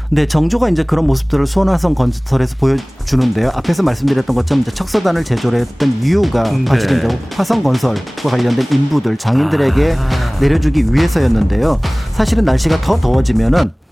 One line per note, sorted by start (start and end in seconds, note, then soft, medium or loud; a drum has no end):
0.00 1.03 A1 medium
1.05 2.76 A1 medium
2.78 snare soft
2.78 closed hi-hat medium
2.89 closed hi-hat medium
2.99 3.07 E1 medium
2.99 open hi-hat loud
3.10 3.18 E1 medium
3.10 closed hi-hat medium
3.21 snare soft
3.21 closed hi-hat medium
3.32 closed hi-hat medium
3.43 3.50 E1 loud
3.43 open hi-hat medium
3.53 3.61 E1 medium
3.53 closed hi-hat medium
3.64 snare medium
3.64 closed hi-hat medium
3.75 closed hi-hat soft
3.86 3.93 E1 medium
3.86 open hi-hat loud
3.97 4.04 E1 medium
3.97 closed hi-hat medium
4.08 snare medium
4.08 closed hi-hat medium
4.18 closed hi-hat soft
4.29 4.37 E1 medium
4.29 open hi-hat loud
4.40 4.47 E2 medium
4.40 closed hi-hat medium
4.51 snare medium
4.51 closed hi-hat medium
4.62 closed hi-hat medium
4.72 4.80 E1 medium
4.72 open hi-hat loud
4.83 4.91 E1 medium
4.83 closed hi-hat soft
4.94 snare medium
4.94 closed hi-hat medium
5.05 closed hi-hat medium
5.15 5.23 E1 medium
5.15 open hi-hat loud
5.26 5.34 E1 medium
5.26 closed hi-hat medium
5.37 snare medium
5.37 closed hi-hat medium
5.48 closed hi-hat medium
5.59 5.66 E1 medium
5.59 open hi-hat loud
5.69 5.77 E1 medium
5.69 closed hi-hat medium
5.80 snare medium
5.80 closed hi-hat medium
5.91 closed hi-hat medium
6.02 6.09 E1 medium
6.02 open hi-hat loud
6.12 6.20 E2 medium
6.12 closed hi-hat medium
6.23 kick loud
6.23 snare medium
6.23 closed hi-hat medium
6.34 closed hi-hat medium
6.45 6.52 F#1 medium
6.45 snare medium
6.45 open hi-hat loud
6.56 6.63 F#1 medium
6.56 closed hi-hat soft
6.66 kick loud
6.66 snare medium
6.66 closed hi-hat medium
6.77 closed hi-hat medium
6.88 6.96 F#1 loud
6.88 snare medium
6.88 open hi-hat loud
6.99 7.06 F#1 medium
6.99 closed hi-hat medium
7.10 kick loud
7.10 snare medium
7.10 closed hi-hat medium
7.20 closed hi-hat medium
7.31 7.39 F#1 medium
7.31 snare medium
7.31 open hi-hat loud
7.42 7.50 F#1 medium
7.42 closed hi-hat medium
7.53 kick loud
7.53 snare medium
7.53 closed hi-hat medium
7.64 closed hi-hat medium
7.74 7.82 F#1 medium
7.74 snare medium
7.74 open hi-hat loud
7.85 7.93 F#2 medium
7.85 closed hi-hat medium
7.96 kick loud
7.96 snare medium
7.96 closed hi-hat medium
8.07 snare medium
8.07 closed hi-hat soft
8.17 8.25 F#1 medium
8.17 snare loud
8.17 open hi-hat loud
8.28 8.36 F#1 medium
8.28 snare medium
8.28 closed hi-hat soft
8.39 kick loud
8.39 snare medium
8.39 closed hi-hat medium
8.50 snare medium
8.50 closed hi-hat medium
8.61 8.68 F#1 loud
8.61 snare loud
8.61 open hi-hat loud
8.71 8.79 F#1 medium
8.71 snare medium
8.71 closed hi-hat medium
9.69 kick loud
9.69 closed hi-hat medium
9.69 crash loud
9.79 closed hi-hat medium
9.90 9.98 E1 medium
9.90 open hi-hat loud
10.01 10.09 E1 medium
10.01 closed hi-hat medium
10.12 kick loud
10.12 clap loud
10.12 closed hi-hat medium
10.23 closed hi-hat medium
10.33 10.41 E1 loud
10.33 open hi-hat medium
10.44 10.52 E1 medium
10.44 closed hi-hat medium
10.55 kick loud
10.55 closed hi-hat medium
10.66 closed hi-hat medium
10.76 10.84 B1 medium
10.76 open hi-hat loud
10.87 10.95 E1 medium
10.87 closed hi-hat medium
10.98 kick loud
10.98 clap loud
10.98 closed hi-hat medium
11.09 closed hi-hat medium
11.20 11.27 E2 medium
11.20 open hi-hat loud
11.30 11.38 E1 medium
11.30 closed hi-hat medium
11.41 kick loud
11.41 closed hi-hat medium
11.52 closed hi-hat medium
11.63 11.71 E1 medium
11.63 open hi-hat loud
11.74 11.81 E1 medium
11.74 closed hi-hat medium
11.84 kick loud
11.84 clap loud
11.84 closed hi-hat medium
11.95 closed hi-hat medium
12.06 12.14 E1 loud
12.06 open hi-hat loud
12.17 12.24 E1 medium
12.17 closed hi-hat medium
12.28 kick loud
12.28 closed hi-hat medium
12.38 closed hi-hat medium
12.49 12.57 B1 medium
12.49 kick medium
12.49 open hi-hat loud
12.60 12.68 E1 medium
12.60 closed hi-hat medium
12.71 kick loud
12.71 clap loud
12.71 closed hi-hat medium
12.81 closed hi-hat medium
12.92 13.00 E2 medium
12.92 open hi-hat loud
13.03 13.11 E1 medium
13.03 closed hi-hat medium
13.14 kick loud
13.14 closed hi-hat medium
13.25 closed hi-hat medium
13.35 13.43 F#1 loud
13.35 open hi-hat loud
13.46 13.54 F#1 medium
13.46 closed hi-hat medium
13.57 kick loud
13.57 clap loud
13.57 closed hi-hat medium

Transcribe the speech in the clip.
네, 정조가 이제 그런 모습들을 수원화성 건설에서 보여 주는데요. 앞에서 말씀드렸던 것처럼 이제 척서단을 제조를 했던 이유가 네. 사실은 이제 화성 건설과 관련된 인부들 장인들에게 아. 내려주기 위해서였는데요. 사실은 날씨가 더 더워지면은